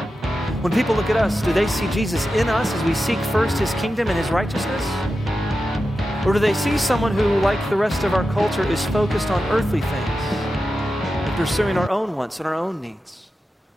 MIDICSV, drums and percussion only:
0, 0, Header, 1, 2, 480
1, 0, Start_track
1, 0, Tempo, 479616
1, 1679, Time_signature, 4, 2, 24, 8
1, 11891, End_track
2, 0, Start_track
2, 0, Title_t, "Drums"
2, 235, Note_on_c, 9, 49, 66
2, 239, Note_on_c, 9, 36, 100
2, 335, Note_off_c, 9, 49, 0
2, 339, Note_off_c, 9, 36, 0
2, 479, Note_on_c, 9, 36, 92
2, 579, Note_off_c, 9, 36, 0
2, 718, Note_on_c, 9, 49, 63
2, 726, Note_on_c, 9, 38, 110
2, 818, Note_off_c, 9, 49, 0
2, 826, Note_off_c, 9, 38, 0
2, 958, Note_on_c, 9, 36, 103
2, 1058, Note_off_c, 9, 36, 0
2, 1195, Note_on_c, 9, 49, 62
2, 1196, Note_on_c, 9, 36, 91
2, 1295, Note_off_c, 9, 49, 0
2, 1296, Note_off_c, 9, 36, 0
2, 1435, Note_on_c, 9, 36, 107
2, 1535, Note_off_c, 9, 36, 0
2, 1676, Note_on_c, 9, 36, 109
2, 1679, Note_on_c, 9, 49, 65
2, 1777, Note_off_c, 9, 36, 0
2, 1779, Note_off_c, 9, 49, 0
2, 1917, Note_on_c, 9, 36, 89
2, 2017, Note_off_c, 9, 36, 0
2, 2159, Note_on_c, 9, 36, 101
2, 2162, Note_on_c, 9, 49, 65
2, 2259, Note_off_c, 9, 36, 0
2, 2262, Note_off_c, 9, 49, 0
2, 2398, Note_on_c, 9, 36, 110
2, 2498, Note_off_c, 9, 36, 0
2, 2636, Note_on_c, 9, 49, 62
2, 2644, Note_on_c, 9, 38, 108
2, 2736, Note_off_c, 9, 49, 0
2, 2744, Note_off_c, 9, 38, 0
2, 2874, Note_on_c, 9, 36, 105
2, 2974, Note_off_c, 9, 36, 0
2, 3120, Note_on_c, 9, 38, 69
2, 3220, Note_off_c, 9, 38, 0
2, 3354, Note_on_c, 9, 45, 97
2, 3454, Note_off_c, 9, 45, 0
2, 3477, Note_on_c, 9, 43, 87
2, 3577, Note_off_c, 9, 43, 0
2, 3595, Note_on_c, 9, 36, 114
2, 3596, Note_on_c, 9, 49, 63
2, 3695, Note_off_c, 9, 36, 0
2, 3696, Note_off_c, 9, 49, 0
2, 4075, Note_on_c, 9, 36, 99
2, 4079, Note_on_c, 9, 49, 66
2, 4175, Note_off_c, 9, 36, 0
2, 4179, Note_off_c, 9, 49, 0
2, 4316, Note_on_c, 9, 36, 90
2, 4416, Note_off_c, 9, 36, 0
2, 4557, Note_on_c, 9, 49, 60
2, 4565, Note_on_c, 9, 38, 112
2, 4657, Note_off_c, 9, 49, 0
2, 4665, Note_off_c, 9, 38, 0
2, 4794, Note_on_c, 9, 36, 98
2, 4894, Note_off_c, 9, 36, 0
2, 5034, Note_on_c, 9, 36, 92
2, 5036, Note_on_c, 9, 49, 63
2, 5134, Note_off_c, 9, 36, 0
2, 5136, Note_off_c, 9, 49, 0
2, 5275, Note_on_c, 9, 36, 100
2, 5375, Note_off_c, 9, 36, 0
2, 5513, Note_on_c, 9, 36, 109
2, 5516, Note_on_c, 9, 49, 63
2, 5613, Note_off_c, 9, 36, 0
2, 5616, Note_off_c, 9, 49, 0
2, 5754, Note_on_c, 9, 36, 92
2, 5854, Note_off_c, 9, 36, 0
2, 5994, Note_on_c, 9, 36, 102
2, 5994, Note_on_c, 9, 49, 61
2, 6094, Note_off_c, 9, 36, 0
2, 6094, Note_off_c, 9, 49, 0
2, 6235, Note_on_c, 9, 36, 95
2, 6335, Note_off_c, 9, 36, 0
2, 6471, Note_on_c, 9, 49, 64
2, 6479, Note_on_c, 9, 38, 113
2, 6571, Note_off_c, 9, 49, 0
2, 6579, Note_off_c, 9, 38, 0
2, 6718, Note_on_c, 9, 36, 104
2, 6818, Note_off_c, 9, 36, 0
2, 6958, Note_on_c, 9, 36, 87
2, 6958, Note_on_c, 9, 49, 62
2, 7058, Note_off_c, 9, 36, 0
2, 7058, Note_off_c, 9, 49, 0
2, 7200, Note_on_c, 9, 36, 109
2, 7300, Note_off_c, 9, 36, 0
2, 7438, Note_on_c, 9, 49, 67
2, 7440, Note_on_c, 9, 36, 110
2, 7538, Note_off_c, 9, 49, 0
2, 7540, Note_off_c, 9, 36, 0
2, 7921, Note_on_c, 9, 36, 112
2, 7924, Note_on_c, 9, 49, 68
2, 8021, Note_off_c, 9, 36, 0
2, 8024, Note_off_c, 9, 49, 0
2, 8161, Note_on_c, 9, 36, 99
2, 8261, Note_off_c, 9, 36, 0
2, 8404, Note_on_c, 9, 49, 69
2, 8412, Note_on_c, 9, 38, 118
2, 8504, Note_off_c, 9, 49, 0
2, 8512, Note_off_c, 9, 38, 0
2, 8642, Note_on_c, 9, 36, 102
2, 8742, Note_off_c, 9, 36, 0
2, 8883, Note_on_c, 9, 36, 89
2, 8889, Note_on_c, 9, 49, 70
2, 8983, Note_off_c, 9, 36, 0
2, 8989, Note_off_c, 9, 49, 0
2, 9121, Note_on_c, 9, 36, 110
2, 9221, Note_off_c, 9, 36, 0
2, 9359, Note_on_c, 9, 36, 105
2, 9360, Note_on_c, 9, 49, 68
2, 9459, Note_off_c, 9, 36, 0
2, 9461, Note_off_c, 9, 49, 0
2, 9598, Note_on_c, 9, 36, 91
2, 9698, Note_off_c, 9, 36, 0
2, 9837, Note_on_c, 9, 36, 111
2, 9837, Note_on_c, 9, 49, 62
2, 9937, Note_off_c, 9, 36, 0
2, 9937, Note_off_c, 9, 49, 0
2, 10076, Note_on_c, 9, 36, 118
2, 10176, Note_off_c, 9, 36, 0
2, 10319, Note_on_c, 9, 49, 59
2, 10327, Note_on_c, 9, 38, 104
2, 10419, Note_off_c, 9, 49, 0
2, 10427, Note_off_c, 9, 38, 0
2, 10555, Note_on_c, 9, 36, 98
2, 10655, Note_off_c, 9, 36, 0
2, 10795, Note_on_c, 9, 49, 59
2, 10896, Note_off_c, 9, 49, 0
2, 11041, Note_on_c, 9, 38, 64
2, 11141, Note_off_c, 9, 38, 0
2, 11155, Note_on_c, 9, 43, 93
2, 11255, Note_off_c, 9, 43, 0
2, 11273, Note_on_c, 9, 36, 107
2, 11278, Note_on_c, 9, 49, 65
2, 11373, Note_off_c, 9, 36, 0
2, 11378, Note_off_c, 9, 49, 0
2, 11514, Note_on_c, 9, 36, 96
2, 11614, Note_off_c, 9, 36, 0
2, 11757, Note_on_c, 9, 49, 62
2, 11765, Note_on_c, 9, 38, 105
2, 11857, Note_off_c, 9, 49, 0
2, 11865, Note_off_c, 9, 38, 0
2, 11891, End_track
0, 0, End_of_file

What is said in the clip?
When people look at us, do they see Jesus in us as we seek first his kingdom and his righteousness? Or do they see someone who, like the rest of our culture, is focused on earthly things and pursuing our own wants and our own needs